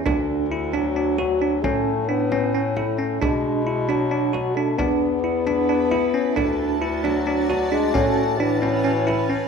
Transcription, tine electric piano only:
\new Staff \with { instrumentName = "Tine electric piano" } { \time 7/8 \key d \lydian \tempo 4 = 133 d'4 e'8 d'8 d'8 fis'8 d'8 | cis'4 d'8 cis'8 cis'8 e'8 cis'8 | d'4 e'8 d'8 d'8 fis'8 d'8 | d'4 e'8 d'8 d'8 e'8 cis'8 |
d'4 e'8 d'8 d'8 fis'8 d'8 | cis'4 d'8 cis'8 cis'8 e'8 cis'8 | }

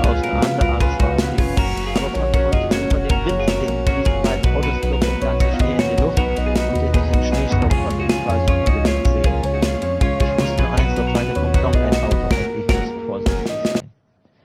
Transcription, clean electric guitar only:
\new Staff \with { instrumentName = "Clean electric guitar" } { \time 4/4 \key fis \major \tempo 4 = 156 <eis' gis'>8 <fis' ais'>4 <fis' ais'>8 <eis' gis'>8 <dis' fis'>4 <cis' eis'>8 | <fis' ais'>8. <eis' gis'>16 <fis' ais'>4 <cis' fis'>8 <eis' gis'>8 <cis' fis'>4 | <fis' ais'>8. <eis' gis'>16 <fis' ais'>4 <cis' fis'>8 <eis' gis'>8 <fis' ais'>8 <fis' b'>8 | <fis' b'>8. <fis' ais'>16 <fis' b'>4 <dis' fis'>8 <eis' gis'>8 <dis' fis'>4 |
<fis' ais'>8. <eis' gis'>16 <dis' fis'>4 <dis' gis'>8 <dis' fis'>8 <dis' gis'>8 <dis' fis'>8 | <eis' gis'>8. <dis' fis'>16 <eis' gis'>4 <cis' eis'>8 <dis' fis'>8 <cis' eis'>4 | <eis' gis'>8. <dis' fis'>16 <eis' gis'>4 <cis' eis'>8 <eis' gis'>8 <eis' ais'>8 <gis' b'>8 | <fis' b'>8. <fis' ais'>16 <fis' b'>4 <dis' fis'>8 <eis' gis'>8 <dis' fis'>4 |
<fis' ais'>8 r8 <fis' ais'>8 r2 r8 | }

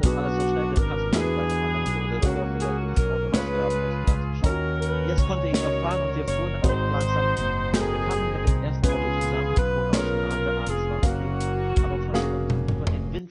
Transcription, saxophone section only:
\new Staff \with { instrumentName = "Saxophone section" } { \time 6/8 \key fis \major \tempo 4. = 55 << { fis'4 ais'8 gis'4. | fis'4 ais'8 b'4 r8 | ais'4 cis''8 cis''4 cis''8 | bis'4. gis'4 r8 |
gis'4 b'8 ais'4 gis'8 | fis'2 r4 | } \\ { d'4. <b d'>4. | <ais cis'>4. <eis' gis'>4. | <cis' fis'>4. <fis' ais'>4. | <dis' fis'>4. <bis dis'>4. |
<b eis'>4. eis'4. | <ais cis'>2 r4 | } >> }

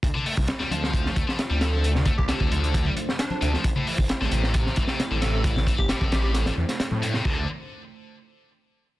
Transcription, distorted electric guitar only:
\new Staff \with { instrumentName = "Distorted electric guitar" } { \clef bass \time 4/4 \key d \minor \tempo 4 = 133 r16 d16 a16 r8 g16 f4 a16 f16 r16 g16 f8 | a16 r16 a16 r16 d8 d8. g16 r4 c16 f16 | r16 a,16 e16 r8 d16 c4 e16 c16 r16 d16 c8 | e16 r16 e16 r16 a,8 a,8. d16 r4 g,16 c16 |
d8 r2. r8 | }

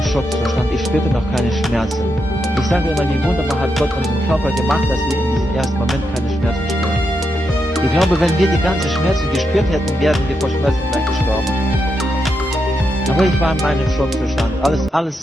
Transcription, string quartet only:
\new Staff \with { instrumentName = "String quartet" } { \time 4/4 \key g \minor \tempo 4 = 113 << { a1~ | a1~ | a1 | <ees ees' bes'>1~ |
<ees ees' bes'>1 | <c c'>1~ | <c c'>1 | } \\ { g'1~ | g'1~ | g'1 | g'1~ |
g'1~ | g'1~ | g'1 | } >> }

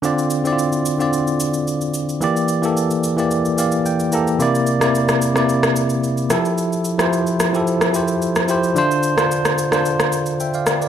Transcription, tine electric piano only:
\new Staff \with { instrumentName = "Tine electric piano" } { \time 4/4 \key d \minor \tempo 4 = 110 << { r1 | r2 r8 f''8 g''8 bes''8 | r1 | r1 |
r2. <e'' g''>16 <d'' f''>8 d''16 | } \\ { <d c' f' d''>8 r16 <d c' e' f' d''>8. r16 <d c' f' d''>4. r8. | <e bes g' d''>8 r16 <e bes g' a'>8. r16 <e bes g' d''>8 r16 <e bes g' d''>8. r16 <e bes g' a'>8 | <c bes e' d''>8 r16 <c bes e' d''>8. r16 <c bes e' d''>4. r16 <f e' g' a'>8~ | <f e' g' a'>8 r16 <f e' g' c''>8. r16 <f e' g' a'>8 r16 <f e' g' c''>8. r16 <f e' g' c''>8 |
<d d' f' c''>8 r16 <d d' f' c''>8. r16 <d d' f' c''>4. r8. | } >> }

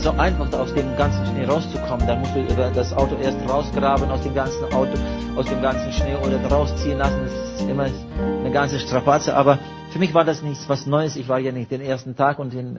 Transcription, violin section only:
\new Staff \with { instrumentName = "Violin section" } { \time 4/4 \key ees \major \tempo 4 = 116 r4 bes8 d'4. r8 ees'8 | f'2. r4 | r4 bes8 d'4 r8 ees'8 ees'8 | d'4. c'8 c'4. r8 |
bes''1~ | bes''1 | }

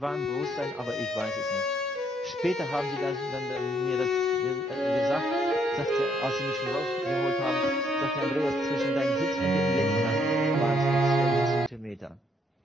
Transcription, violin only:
\new Staff \with { instrumentName = "Violin" } { \time 6/8 \key cis \mixolydian \tempo 4. = 52 fis'8 gis'16 ais'16 dis''8 cis''4 b'8 | ais'8 gis'16 fis'16 gis'8 fis'4. | gis'4. bis'4. | cis''4. ais'16 gis'16 ais'16 bis'16 cis''16 ais'16 |
ais'4. gis'4. | }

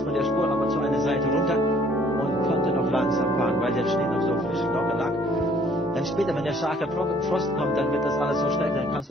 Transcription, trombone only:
\new Staff \with { instrumentName = "Trombone" } { \clef bass \time 3/4 \key d \minor \tempo 4 = 81 a4 a2 | fis4 fis4 g4 | f4 f4 e8 r8 | f8 g8 a2 | }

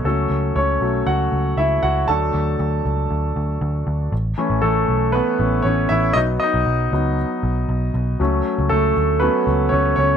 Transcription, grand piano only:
<<
  \new Staff \with { instrumentName = "Grand piano" } { \time 4/4 \key a \major \tempo 4 = 118 a'4 <cis' cis''>4 <fis' fis''>4 <e' e''>8 <fis' fis''>8 | <a' a''>4 r2. | r4 <a a'>4 <b b'>4 <cis' cis''>8 <e' e''>8 | dis''8 <dis' dis''>2. r8 |
r4 <a a'>4 <b b'>4 <cis' cis''>8 <cis' cis''>8 | }
  \new Staff \with { instrumentName = "Grand piano" } { \time 4/4 \key a \major <fis a cis'>4. <fis a cis'>8 r2 | <fis a d'>4. r2 r8 | r8 <e a cis'>4. r8 <e a cis'>8 r4 | <fis b dis'>4. <fis b dis'>8 r2 |
<fis a cis'>4. r8 <fis a cis'>8 r4. | }
>>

